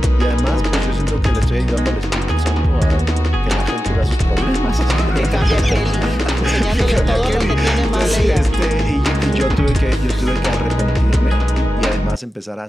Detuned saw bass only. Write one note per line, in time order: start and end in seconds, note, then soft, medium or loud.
0.00 0.58 B1 medium
0.56 1.10 F#1 medium
1.09 1.42 G#1 loud
1.43 1.97 B1 loud
1.95 2.29 F#1 loud
2.30 3.36 D#2 medium
3.34 3.68 F#1 medium
3.86 4.04 F#1 medium
4.03 4.12 C#2 medium
4.20 4.74 E1 loud
4.73 5.06 B1 loud
5.07 6.13 G#1 medium
6.11 6.65 B1 loud
6.63 6.97 E1 loud
6.98 7.51 D#1 loud
7.50 7.83 C#2 loud
7.84 8.90 G#1 medium
8.89 9.43 C#2 loud
9.41 9.60 G#1 medium
9.58 9.74 E1 loud
9.76 10.29 G#1 loud
10.27 10.61 F#1 medium
10.62 11.68 B1 medium
11.66 12.16 F#1 medium